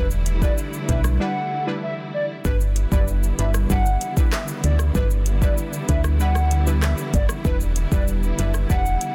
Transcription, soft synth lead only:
0.42 0.54 D5 medium
0.89 1.01 E5 medium
1.20 1.64 F#5 loud
1.83 1.94 E5 medium
2.14 2.26 D5 medium
2.45 2.57 B4 loud
2.92 3.04 D5 medium
3.39 3.51 E5 medium
3.70 4.14 F#5 loud
4.33 4.44 E5 medium
4.64 4.76 D5 medium
4.95 5.07 B4 loud
5.42 5.54 D5 medium
5.89 6.01 E5 medium
6.20 6.64 F#5 loud
6.83 6.94 E5 medium
7.14 7.26 D5 medium
7.45 7.57 B4 loud
7.92 8.04 D5 medium
8.39 8.51 E5 medium
8.70 9.14 F#5 loud

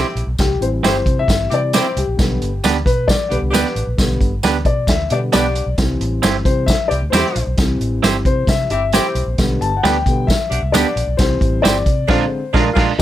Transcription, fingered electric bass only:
0.15 0.25 A#1 medium
0.27 0.36 B1 medium
0.39 0.57 C2 loud
0.61 0.79 A1 medium
0.83 1.02 G1 medium
1.06 1.24 C3 loud
1.28 1.47 G1 medium
1.51 1.78 C3 medium
1.97 2.05 C2 loud
2.07 2.16 A#1 medium
2.19 2.37 B1 loud
2.42 2.60 G1 medium
2.64 2.82 D2 loud
2.86 3.13 B2 loud
3.32 3.41 B1 medium
3.42 3.51 C2 medium
3.54 3.63 D2 medium
3.76 3.85 A1 medium
3.87 3.96 A#1 medium
3.98 4.17 B1 loud
4.21 4.39 G1 medium
4.43 4.62 D2 medium
4.65 4.84 B2 loud
4.87 5.06 D2 medium
5.11 5.29 B2 medium
5.33 5.61 B1 medium
5.66 5.76 B1 medium
5.78 5.96 C2 loud
6.00 6.19 A1 medium
6.23 6.41 G1 medium
6.45 6.73 C3 loud
6.91 7.00 C2 medium
7.02 7.11 D2 medium
7.13 7.22 E2 medium
7.36 7.45 A#1 medium
7.47 7.56 B1 medium
7.58 7.77 C2 loud
7.80 7.99 A1 medium
8.03 8.21 G1 medium
8.25 8.44 C3 loud
8.47 8.66 C3 loud
8.70 8.98 G1 medium
9.15 9.24 B1 medium
9.26 9.36 A#1 medium
9.38 9.57 B1 loud
9.61 9.79 G1 medium
9.84 10.02 D2 loud
10.06 10.33 B2 loud
10.51 10.60 B1 medium
10.63 10.72 C2 medium
10.74 10.83 D2 loud
10.96 11.05 A#1 medium
11.07 11.16 B1 medium
11.19 11.37 C2 loud
11.41 11.59 A1 medium
11.64 11.82 G1 loud
11.86 12.04 C3 loud
12.09 12.24 A#1 medium
12.54 12.69 A#1 loud
12.76 12.92 A#1 loud

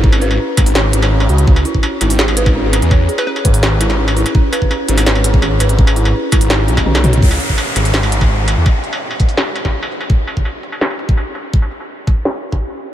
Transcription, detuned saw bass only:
0.00 0.38 G#1 loud
0.58 0.92 G#1 loud
0.93 1.28 G#1 loud
1.29 1.46 C#2 loud
1.47 1.64 C#2 loud
2.01 2.81 G#1 loud
2.82 3.08 E2 medium
3.45 4.25 G#1 loud
4.89 5.59 G#1 loud
5.61 6.13 G#1 loud
6.32 6.70 G#1 loud
6.68 7.21 B1 medium
7.22 7.39 C#2 loud
7.76 8.56 G#1 loud
8.57 8.65 E2 medium

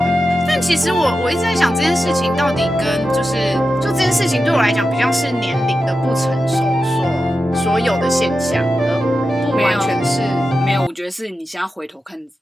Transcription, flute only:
0.00 0.63 F5 loud
0.85 1.08 A5 loud
1.07 1.34 F5 loud
1.35 1.59 F5 medium
1.58 1.65 G5 medium
1.63 1.73 A5 medium
1.71 1.86 G5 medium
1.85 2.08 F5 medium
2.06 2.36 C5 loud
2.35 2.55 D5 medium
2.55 2.81 E5 loud
2.83 3.03 D5 medium
3.05 3.34 C5 medium
3.32 3.56 D5 medium
3.55 3.84 C5 medium
3.83 4.04 E5 medium
4.06 4.33 F5 medium
4.32 4.56 D5 medium
4.55 4.95 E5 medium
4.93 5.03 F5 medium
5.03 5.29 F5 loud
5.32 5.55 F5 medium
5.54 5.83 G5 loud
5.81 6.03 E5 medium
6.04 6.34 C5 medium
6.32 6.56 E5 medium
6.54 6.84 G5 medium
6.82 7.05 A5 medium
7.03 7.29 F5 medium
7.51 7.78 G5 medium
7.80 8.02 F5 medium
8.01 8.31 C5 loud
8.30 8.53 D5 medium
8.52 8.80 E5 loud
8.79 9.02 D5 medium
9.00 9.25 C5 medium
9.24 9.30 E5 medium
9.28 9.49 D5 medium
9.49 9.76 C5 loud
9.77 10.01 G5 medium
10.00 10.28 F5 loud
10.29 10.49 F5 medium
10.50 10.81 G5 medium
10.80 10.87 F5 medium

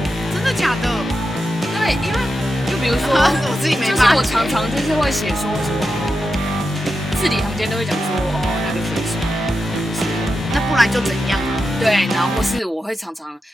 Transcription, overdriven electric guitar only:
6.35 6.59 G2 medium
6.35 6.60 D3 medium
6.35 6.60 G3 medium
6.61 6.84 G2 medium
6.61 6.85 D3 medium
6.87 7.11 G2 medium
6.87 7.11 D3 medium
7.15 7.39 G2 medium
7.15 7.39 D3 medium
7.15 7.39 G3 medium
7.41 7.64 G2 medium
7.41 7.64 D3 medium
7.67 7.90 G2 medium
7.67 7.90 D3 medium
7.93 8.17 G2 medium
7.93 8.17 D3 medium
7.93 8.18 G3 medium
8.18 8.42 G2 medium
8.18 8.42 D3 medium
8.44 8.69 A2 medium
8.44 8.69 E3 loud
8.44 8.70 A3 loud
8.71 8.94 A2 medium
8.71 8.95 E3 medium
8.96 9.20 A2 medium
8.96 9.20 E3 medium
9.22 9.45 A2 medium
9.22 9.46 E3 loud
9.22 9.48 A3 loud
9.47 9.72 A2 medium
9.47 9.72 E3 medium
9.74 9.97 A2 medium
9.74 9.98 E3 medium
9.98 10.25 A2 medium
9.98 10.25 E3 medium
9.98 10.25 A3 medium
10.26 10.50 A2 medium
10.26 10.50 E3 medium
10.50 10.77 C3 medium
10.50 10.77 G3 loud
10.50 10.77 C4 medium
10.78 11.03 C3 medium
10.78 11.03 G3 medium
11.04 11.29 C3 medium
11.04 11.29 G3 medium
11.30 11.54 C3 medium
11.30 11.55 G3 medium
11.30 11.57 C4 loud
11.55 11.81 C3 medium
11.55 11.81 G3 medium
11.84 12.08 C3 medium
11.84 12.08 G3 medium
12.09 12.35 C3 medium
12.09 12.35 G3 medium
12.09 12.35 C4 medium
12.37 12.59 C3 medium
12.37 12.59 G3 medium

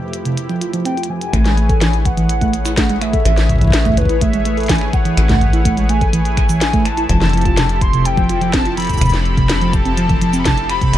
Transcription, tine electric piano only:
0.25 0.35 C3 medium
0.49 0.61 F3 medium
0.61 0.71 F4 medium
0.73 0.83 F3 loud
0.85 0.95 C4 loud
0.97 1.07 F4 medium
1.09 1.19 F3 medium
1.34 1.43 A3 medium
1.45 1.51 G#3 medium
1.58 1.69 A3 medium
1.69 1.81 A4 medium
1.81 1.87 E3 medium
2.17 2.27 E3 medium
2.41 2.53 A3 medium
2.65 2.71 E4 medium
2.77 2.87 A3 medium
2.89 2.95 G#3 medium
3.01 3.13 A3 medium
3.13 3.25 A4 medium
3.25 3.31 E3 medium
3.61 3.71 E3 medium
3.85 3.97 A3 loud
4.09 4.15 E4 medium
4.21 4.31 A3 medium
4.33 4.39 G#3 medium
4.45 4.57 A3 medium
4.57 4.69 A4 medium
4.69 4.75 E3 medium
5.05 5.15 E3 medium
5.29 5.41 A3 loud
5.53 5.59 E4 medium
5.65 5.75 A3 medium
5.77 5.83 G#3 medium
5.89 6.01 A3 medium
6.01 6.13 A4 medium
6.13 6.19 E3 medium
6.49 6.59 E3 medium
6.73 6.85 A3 loud
6.98 7.03 E4 medium
7.10 7.19 F3 medium
7.22 7.27 E3 medium
7.34 7.45 F3 medium
7.46 7.57 F4 medium
7.58 7.63 C3 medium
7.93 8.03 C3 medium
8.17 8.29 F3 medium
8.30 8.39 F4 medium
8.42 8.51 F3 loud
8.54 8.63 C4 loud
8.66 8.75 F4 medium
8.78 8.87 F3 medium
9.02 9.07 C3 medium
9.37 9.47 C3 medium
9.61 9.73 F3 loud
9.85 9.91 C4 medium
9.97 10.07 F3 medium
10.09 10.15 E3 medium
10.21 10.33 F3 medium
10.34 10.45 C4 medium
10.45 10.51 C3 medium
10.81 10.91 C3 medium

